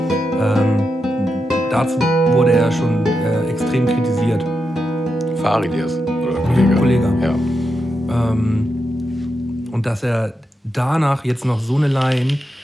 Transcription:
0, 0, Header, 1, 2, 480
1, 0, Start_track
1, 0, Key_signature, 1, "minor"
1, 0, Tempo, 913242
1, 540, Tempo, 983607
1, 1020, Time_signature, 4, 2, 24, 8
1, 1020, Tempo, 1045296
1, 1500, Tempo, 1102941
1, 1980, Tempo, 1226994
1, 2460, Tempo, 1385681
1, 2940, Tempo, 1271186
1, 3900, Tempo, 1234568
1, 4402, End_track
2, 0, Start_track
2, 0, Title_t, "Nylon-string guitar"
2, 0, Program_c, 0, 24
2, 0, Note_on_c, 0, 60, 46
2, 51, Note_on_c, 0, 71, 76
2, 56, Note_on_c, 0, 64, 48
2, 162, Note_off_c, 0, 60, 0
2, 168, Note_on_c, 0, 60, 43
2, 284, Note_off_c, 0, 60, 0
2, 286, Note_off_c, 0, 64, 0
2, 290, Note_on_c, 0, 60, 45
2, 293, Note_on_c, 0, 64, 47
2, 406, Note_off_c, 0, 64, 0
2, 413, Note_on_c, 0, 64, 45
2, 538, Note_off_c, 0, 60, 0
2, 544, Note_on_c, 0, 60, 48
2, 652, Note_off_c, 0, 64, 0
2, 657, Note_on_c, 0, 64, 46
2, 757, Note_off_c, 0, 71, 0
2, 770, Note_off_c, 0, 60, 0
2, 771, Note_off_c, 0, 64, 0
2, 772, Note_on_c, 0, 72, 75
2, 775, Note_on_c, 0, 60, 42
2, 778, Note_on_c, 0, 64, 51
2, 894, Note_off_c, 0, 60, 0
2, 900, Note_on_c, 0, 60, 45
2, 1000, Note_off_c, 0, 64, 0
2, 1007, Note_off_c, 0, 72, 0
2, 1018, Note_on_c, 0, 71, 79
2, 1020, Note_off_c, 0, 60, 0
2, 1021, Note_on_c, 0, 52, 56
2, 1135, Note_on_c, 0, 59, 46
2, 1252, Note_off_c, 0, 59, 0
2, 1257, Note_on_c, 0, 59, 41
2, 1261, Note_on_c, 0, 63, 47
2, 1369, Note_off_c, 0, 63, 0
2, 1375, Note_on_c, 0, 63, 47
2, 1481, Note_off_c, 0, 71, 0
2, 1498, Note_off_c, 0, 59, 0
2, 1499, Note_on_c, 0, 69, 65
2, 1503, Note_on_c, 0, 59, 43
2, 1615, Note_off_c, 0, 63, 0
2, 1620, Note_on_c, 0, 63, 44
2, 1732, Note_off_c, 0, 59, 0
2, 1732, Note_off_c, 0, 63, 0
2, 1737, Note_on_c, 0, 63, 49
2, 1738, Note_on_c, 0, 59, 44
2, 1848, Note_off_c, 0, 59, 0
2, 1854, Note_on_c, 0, 59, 46
2, 1963, Note_off_c, 0, 52, 0
2, 1984, Note_on_c, 0, 52, 47
2, 2091, Note_off_c, 0, 63, 0
2, 2096, Note_on_c, 0, 63, 40
2, 2209, Note_off_c, 0, 59, 0
2, 2211, Note_off_c, 0, 63, 0
2, 2213, Note_on_c, 0, 59, 40
2, 2216, Note_on_c, 0, 63, 42
2, 2328, Note_off_c, 0, 59, 0
2, 2333, Note_on_c, 0, 59, 39
2, 2456, Note_off_c, 0, 63, 0
2, 2460, Note_on_c, 0, 63, 38
2, 2569, Note_off_c, 0, 59, 0
2, 2573, Note_on_c, 0, 59, 37
2, 2688, Note_off_c, 0, 69, 0
2, 2692, Note_off_c, 0, 63, 0
2, 2693, Note_off_c, 0, 59, 0
2, 2697, Note_on_c, 0, 59, 35
2, 2697, Note_on_c, 0, 63, 37
2, 2794, Note_on_c, 0, 40, 40
2, 2820, Note_off_c, 0, 63, 0
2, 2824, Note_on_c, 0, 63, 33
2, 2828, Note_off_c, 0, 52, 0
2, 2829, Note_on_c, 0, 47, 36
2, 2864, Note_on_c, 0, 55, 35
2, 2897, Note_off_c, 0, 59, 0
2, 2902, Note_on_c, 0, 59, 34
2, 2934, Note_off_c, 0, 63, 0
2, 2935, Note_on_c, 0, 64, 42
2, 4007, Note_off_c, 0, 40, 0
2, 4047, Note_off_c, 0, 47, 0
2, 4086, Note_off_c, 0, 55, 0
2, 4128, Note_off_c, 0, 59, 0
2, 4166, Note_off_c, 0, 64, 0
2, 4402, End_track
0, 0, End_of_file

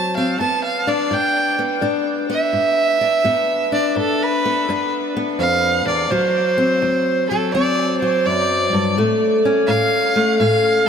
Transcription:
0, 0, Header, 1, 3, 480
1, 0, Start_track
1, 0, Tempo, 713436
1, 266, Time_signature, 4, 2, 24, 8
1, 7320, End_track
2, 0, Start_track
2, 0, Title_t, "Fiddle"
2, 0, Program_c, 0, 110
2, 0, Note_on_c, 0, 81, 91
2, 100, Note_off_c, 0, 81, 0
2, 109, Note_on_c, 0, 77, 81
2, 263, Note_off_c, 0, 77, 0
2, 267, Note_on_c, 0, 81, 92
2, 422, Note_off_c, 0, 81, 0
2, 429, Note_on_c, 0, 77, 89
2, 591, Note_on_c, 0, 74, 88
2, 601, Note_off_c, 0, 77, 0
2, 758, Note_on_c, 0, 79, 99
2, 769, Note_off_c, 0, 74, 0
2, 1059, Note_off_c, 0, 79, 0
2, 1550, Note_on_c, 0, 76, 109
2, 2481, Note_off_c, 0, 76, 0
2, 2514, Note_on_c, 0, 74, 79
2, 2665, Note_off_c, 0, 74, 0
2, 2673, Note_on_c, 0, 69, 94
2, 2841, Note_on_c, 0, 71, 106
2, 2851, Note_off_c, 0, 69, 0
2, 3299, Note_off_c, 0, 71, 0
2, 3632, Note_on_c, 0, 77, 101
2, 3935, Note_off_c, 0, 77, 0
2, 3951, Note_on_c, 0, 74, 93
2, 4110, Note_on_c, 0, 72, 102
2, 4120, Note_off_c, 0, 74, 0
2, 4879, Note_off_c, 0, 72, 0
2, 4907, Note_on_c, 0, 69, 85
2, 5063, Note_off_c, 0, 69, 0
2, 5070, Note_on_c, 0, 74, 100
2, 5374, Note_off_c, 0, 74, 0
2, 5390, Note_on_c, 0, 72, 92
2, 5550, Note_on_c, 0, 74, 103
2, 5560, Note_off_c, 0, 72, 0
2, 6013, Note_off_c, 0, 74, 0
2, 6506, Note_on_c, 0, 77, 106
2, 6971, Note_off_c, 0, 77, 0
2, 6992, Note_on_c, 0, 77, 91
2, 7317, Note_off_c, 0, 77, 0
2, 7320, End_track
3, 0, Start_track
3, 0, Title_t, "Steel-string acoustic guitar"
3, 0, Program_c, 1, 25
3, 0, Note_on_c, 1, 38, 67
3, 0, Note_on_c, 1, 54, 58
3, 0, Note_on_c, 1, 60, 67
3, 102, Note_off_c, 1, 60, 0
3, 117, Note_on_c, 1, 60, 58
3, 233, Note_off_c, 1, 38, 0
3, 254, Note_off_c, 1, 60, 0
3, 268, Note_on_c, 1, 43, 70
3, 269, Note_off_c, 1, 54, 0
3, 274, Note_on_c, 1, 59, 58
3, 587, Note_on_c, 1, 62, 63
3, 714, Note_off_c, 1, 43, 0
3, 746, Note_on_c, 1, 43, 78
3, 1066, Note_off_c, 1, 59, 0
3, 1068, Note_on_c, 1, 59, 60
3, 1193, Note_off_c, 1, 43, 0
3, 1220, Note_on_c, 1, 43, 78
3, 1222, Note_off_c, 1, 62, 0
3, 1224, Note_on_c, 1, 62, 68
3, 1537, Note_off_c, 1, 59, 0
3, 1545, Note_on_c, 1, 59, 62
3, 1670, Note_off_c, 1, 43, 0
3, 1703, Note_on_c, 1, 43, 72
3, 2023, Note_off_c, 1, 62, 0
3, 2026, Note_on_c, 1, 62, 62
3, 2152, Note_off_c, 1, 43, 0
3, 2168, Note_off_c, 1, 59, 0
3, 2182, Note_on_c, 1, 43, 77
3, 2186, Note_on_c, 1, 59, 67
3, 2501, Note_off_c, 1, 62, 0
3, 2504, Note_on_c, 1, 62, 68
3, 2631, Note_off_c, 1, 43, 0
3, 2664, Note_on_c, 1, 43, 78
3, 2981, Note_off_c, 1, 59, 0
3, 2997, Note_on_c, 1, 59, 63
3, 3112, Note_off_c, 1, 43, 0
3, 3153, Note_on_c, 1, 43, 84
3, 3158, Note_off_c, 1, 62, 0
3, 3160, Note_on_c, 1, 62, 67
3, 3467, Note_off_c, 1, 59, 0
3, 3475, Note_on_c, 1, 59, 62
3, 3596, Note_off_c, 1, 43, 0
3, 3625, Note_on_c, 1, 41, 60
3, 3936, Note_off_c, 1, 41, 0
3, 3939, Note_on_c, 1, 40, 68
3, 4092, Note_off_c, 1, 59, 0
3, 4093, Note_off_c, 1, 62, 0
3, 4104, Note_off_c, 1, 40, 0
3, 4108, Note_on_c, 1, 38, 77
3, 4115, Note_on_c, 1, 54, 62
3, 4424, Note_on_c, 1, 60, 67
3, 4554, Note_off_c, 1, 38, 0
3, 4589, Note_on_c, 1, 38, 82
3, 4905, Note_off_c, 1, 54, 0
3, 4920, Note_on_c, 1, 54, 67
3, 5034, Note_off_c, 1, 38, 0
3, 5066, Note_off_c, 1, 60, 0
3, 5075, Note_on_c, 1, 38, 85
3, 5078, Note_on_c, 1, 60, 69
3, 5390, Note_off_c, 1, 54, 0
3, 5397, Note_on_c, 1, 54, 63
3, 5517, Note_off_c, 1, 38, 0
3, 5557, Note_on_c, 1, 42, 65
3, 5866, Note_off_c, 1, 42, 0
3, 5874, Note_on_c, 1, 43, 68
3, 6011, Note_off_c, 1, 60, 0
3, 6031, Note_off_c, 1, 43, 0
3, 6033, Note_off_c, 1, 54, 0
3, 6038, Note_on_c, 1, 45, 76
3, 6043, Note_on_c, 1, 57, 64
3, 6359, Note_on_c, 1, 61, 65
3, 6479, Note_off_c, 1, 45, 0
3, 6513, Note_on_c, 1, 45, 78
3, 6831, Note_off_c, 1, 57, 0
3, 6833, Note_on_c, 1, 57, 60
3, 6956, Note_off_c, 1, 45, 0
3, 6997, Note_on_c, 1, 45, 80
3, 6998, Note_off_c, 1, 61, 0
3, 7001, Note_on_c, 1, 61, 64
3, 7312, Note_off_c, 1, 57, 0
3, 7320, Note_off_c, 1, 45, 0
3, 7320, Note_off_c, 1, 61, 0
3, 7320, End_track
0, 0, End_of_file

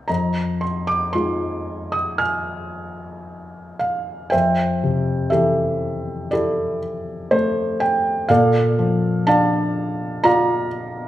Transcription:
0, 0, Header, 1, 2, 480
1, 0, Start_track
1, 0, Key_signature, -4, "minor"
1, 0, Tempo, 1058201
1, 42, Time_signature, 4, 2, 24, 8
1, 1963, Tempo, 991736
1, 1964, Key_signature, -1, "major"
1, 3883, Tempo, 967742
1, 5261, End_track
2, 0, Start_track
2, 0, Title_t, "Felt piano"
2, 0, Program_c, 0, 0
2, 0, Control_c, 0, 64, 127
2, 0, Note_on_c, 0, 87, 41
2, 0, Note_on_c, 0, 91, 57
2, 35, Note_on_c, 0, 82, 53
2, 42, Note_on_c, 0, 75, 36
2, 45, Note_on_c, 0, 41, 45
2, 47, Control_c, 0, 64, 0
2, 51, Note_off_c, 0, 91, 0
2, 52, Note_off_c, 0, 87, 0
2, 140, Control_c, 0, 64, 127
2, 276, Note_on_c, 0, 84, 49
2, 282, Note_off_c, 0, 82, 0
2, 396, Note_on_c, 0, 86, 61
2, 400, Note_off_c, 0, 84, 0
2, 512, Note_on_c, 0, 84, 56
2, 519, Note_on_c, 0, 63, 31
2, 520, Note_off_c, 0, 86, 0
2, 520, Note_on_c, 0, 56, 35
2, 521, Note_on_c, 0, 65, 35
2, 871, Note_on_c, 0, 87, 56
2, 885, Note_off_c, 0, 84, 0
2, 979, Note_off_c, 0, 75, 0
2, 990, Note_on_c, 0, 89, 59
2, 993, Note_on_c, 0, 80, 44
2, 998, Note_off_c, 0, 87, 0
2, 1710, Note_off_c, 0, 89, 0
2, 1721, Note_on_c, 0, 77, 55
2, 1944, Note_off_c, 0, 80, 0
2, 1947, Note_off_c, 0, 41, 0
2, 1947, Note_off_c, 0, 56, 0
2, 1947, Note_off_c, 0, 63, 0
2, 1948, Note_off_c, 0, 65, 0
2, 1950, Note_on_c, 0, 79, 68
2, 1960, Note_on_c, 0, 72, 43
2, 1961, Note_on_c, 0, 76, 46
2, 1966, Note_off_c, 0, 77, 0
2, 1968, Note_on_c, 0, 41, 49
2, 1970, Control_c, 0, 64, 0
2, 2060, Control_c, 0, 64, 127
2, 2209, Note_on_c, 0, 48, 40
2, 2420, Note_off_c, 0, 79, 0
2, 2426, Note_off_c, 0, 76, 0
2, 2434, Note_on_c, 0, 76, 63
2, 2443, Note_on_c, 0, 67, 45
2, 2443, Note_on_c, 0, 69, 42
2, 2449, Note_on_c, 0, 52, 38
2, 2907, Note_off_c, 0, 72, 0
2, 2922, Note_on_c, 0, 74, 61
2, 2925, Note_off_c, 0, 69, 0
2, 2926, Note_off_c, 0, 67, 0
2, 2931, Note_on_c, 0, 64, 43
2, 2932, Note_on_c, 0, 69, 38
2, 2933, Note_on_c, 0, 67, 41
2, 2937, Note_off_c, 0, 76, 0
2, 3151, Note_off_c, 0, 48, 0
2, 3389, Note_off_c, 0, 52, 0
2, 3407, Note_on_c, 0, 72, 70
2, 3410, Note_on_c, 0, 57, 50
2, 3419, Note_off_c, 0, 74, 0
2, 3645, Note_on_c, 0, 79, 69
2, 3653, Note_off_c, 0, 72, 0
2, 3865, Note_off_c, 0, 64, 0
2, 3866, Note_off_c, 0, 41, 0
2, 3866, Note_off_c, 0, 67, 0
2, 3866, Note_off_c, 0, 69, 0
2, 3870, Note_off_c, 0, 57, 0
2, 3879, Note_on_c, 0, 77, 75
2, 3884, Note_on_c, 0, 46, 55
2, 3887, Note_on_c, 0, 74, 55
2, 3889, Control_c, 0, 64, 0
2, 3889, Note_on_c, 0, 69, 56
2, 3890, Note_off_c, 0, 79, 0
2, 3987, Control_c, 0, 64, 127
2, 4128, Note_on_c, 0, 53, 46
2, 4365, Note_off_c, 0, 77, 0
2, 4366, Note_on_c, 0, 81, 82
2, 4369, Note_off_c, 0, 74, 0
2, 4369, Note_on_c, 0, 62, 43
2, 4373, Note_on_c, 0, 77, 55
2, 4376, Note_on_c, 0, 74, 58
2, 4830, Note_off_c, 0, 69, 0
2, 4846, Note_off_c, 0, 74, 0
2, 4846, Note_off_c, 0, 77, 0
2, 4846, Note_on_c, 0, 82, 76
2, 4849, Note_on_c, 0, 65, 59
2, 4854, Note_on_c, 0, 74, 53
2, 4854, Note_on_c, 0, 77, 62
2, 4861, Note_off_c, 0, 81, 0
2, 5066, Note_off_c, 0, 53, 0
2, 5261, Note_off_c, 0, 46, 0
2, 5261, Note_off_c, 0, 62, 0
2, 5261, Note_off_c, 0, 65, 0
2, 5261, Note_off_c, 0, 74, 0
2, 5261, Note_off_c, 0, 77, 0
2, 5261, Note_off_c, 0, 82, 0
2, 5261, End_track
0, 0, End_of_file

